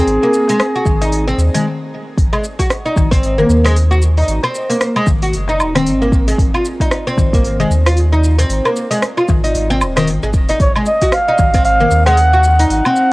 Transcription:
Already playing: C4 G#4
0.07 G#1, open hi-hat, shaker
0.23 A#3, shaker
0.34 shaker
0.48 G#3, open hi-hat, darbuka ka, shaker
0.60 cross-stick, open hi-hat, shaker
0.76 F#4, shaker
0.86 G#1, kick, darbuka ka, darbuka tek, darbuka dum, shaker
1.02 D#4, open hi-hat, darbuka tek, shaker
1.12 open hi-hat, shaker
1.28 C4, shaker
1.38 D#2, shaker
1.54 G#3, open hi-hat, darbuka ka, darbuka dum, shaker
2.18 G#1, kick, open hi-hat, shaker
2.33 G#3, low woodblock, shaker
2.44 shaker
2.59 F#4, kick, open hi-hat, darbuka ka, darbuka tek, shaker
2.70 cross-stick, open hi-hat, shaker
2.86 D#4, shaker
2.97 G#1, kick, darbuka ka, darbuka tek, darbuka dum, shaker
3.12 C4, kick, open hi-hat, shaker
3.23 open hi-hat, shaker
3.38 A#3, darbuka dum, shaker
3.49 D#2, shaker
3.65 G#3, cross-stick, open hi-hat, shaker
3.76 open hi-hat, shaker
3.91 F#4, darbuka tek, shaker
4.02 shaker
4.17 D#4, open hi-hat, darbuka tek, shaker
4.28 G#1, open hi-hat, shaker
4.43 C4, darbuka tek, low woodblock, shaker
4.55 shaker
4.70 A#3, open hi-hat, darbuka ka, shaker
4.81 cross-stick, open hi-hat, shaker
4.96 G#3, low woodblock, shaker
5.07 G#1, kick, darbuka ka, darbuka tek, darbuka dum, shaker
5.22 F#4, open hi-hat, shaker
5.33 F#1, open hi-hat, shaker
5.48 D#4, darbuka tek, shaker
5.60 D#1, low woodblock, shaker
5.75 C4, cross-stick, open hi-hat, darbuka ka, darbuka dum, shaker
5.86 G#1, open hi-hat, shaker
6.02 A#3, shaker
6.12 kick, shaker
6.28 G#3, open hi-hat, shaker
6.38 G#1, kick, open hi-hat, shaker
6.54 F4, low woodblock, shaker
6.65 shaker
6.80 D#4, kick, open hi-hat, darbuka ka, darbuka tek, shaker
6.91 cross-stick, open hi-hat, shaker
7.07 C4, shaker
7.17 G#1, kick, darbuka ka, darbuka tek, darbuka dum, shaker
7.33 A#3, kick, open hi-hat, shaker
7.44 open hi-hat, shaker
7.59 G#3, darbuka dum, shaker
7.70 D#2, shaker
7.86 F4, cross-stick, open hi-hat, shaker
7.97 open hi-hat, shaker
8.12 D#4, darbuka tek, shaker
8.24 shaker
8.38 C4, open hi-hat, darbuka tek, shaker
8.49 G#1, open hi-hat, shaker
8.65 A#3, darbuka tek, low woodblock, shaker
8.76 shaker
8.91 G#3, open hi-hat, darbuka ka, shaker
9.02 cross-stick, open hi-hat, shaker
9.17 F4, low woodblock, shaker
9.28 G#1, kick, darbuka ka, darbuka tek, darbuka dum, shaker
9.44 D#4, open hi-hat, shaker
9.55 G#1, open hi-hat, shaker
9.70 C4, darbuka tek, shaker
9.81 D#1, low woodblock, shaker
9.96 D#3, cross-stick, open hi-hat, darbuka ka, darbuka dum, shaker
10.07 G#1, open hi-hat, shaker
10.23 G#1 G#3, shaker
10.34 D#1, kick, shaker
10.49 D#4, open hi-hat, shaker
10.60 G#1 C#5, kick, open hi-hat, shaker
10.76 G#3, low woodblock, shaker
10.86 D#5, shaker
11.01 F#4, kick, open hi-hat, darbuka ka, darbuka tek, shaker
11.12 F5, cross-stick, open hi-hat, shaker
11.28 D#4, shaker
11.38 G#1, kick, darbuka ka, darbuka tek, darbuka dum, shaker
11.54 C4, kick, open hi-hat, shaker
11.65 F5, open hi-hat, shaker
11.80 A#3, darbuka dum, shaker
11.91 D#2, shaker
12.06 G#3 F#5, cross-stick, open hi-hat, shaker
12.17 open hi-hat, shaker
12.33 F#4, darbuka tek, shaker
12.44 shaker
12.59 D#4, open hi-hat, darbuka tek, shaker
12.70 G#1 F#5, open hi-hat, shaker
12.85 C4, darbuka tek, low woodblock, shaker
12.96 shaker

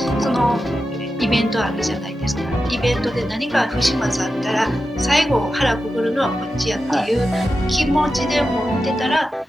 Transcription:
Already playing: C#3 F3 C#5
0.09 C#2 C#3 G#3 F4
0.39 C#2 C#3 G#3 C#4
0.70 C#2 C#3 G#3
1.30 C#2 C#3 G#3 F4
1.61 C#2 C#3 G#3 C#4
2.22 C#2 C#3 G#3 C#4
2.51 B1 B2 F#3 B3 D4 F#4 D5, taiko
2.82 B1 B2 B3 D4
3.12 B1 B2 B3
3.73 B1 B2 B3 F#4
4.04 B1 B2 B3 D4
4.65 B1 B2 B3 D4
4.96 B1 B2 B3 F#4, cymbal swell
5.28 B1 B2 B3 D4
5.60 B1 B2 B3
6.22 B1 B2 B3 F#4
6.53 B1 B2 B3 D4
7.15 B1 B2 F#3 B3 D4 F#4 F#5
7.45 F#1 F#2 C#4 F#4 F#5, taiko, impact
7.77 F#1 B3
8.08 F#1 B3 C#4 B4 B5
8.40 F#1 A3
8.69 F#1 A3 C#4 A4 A5

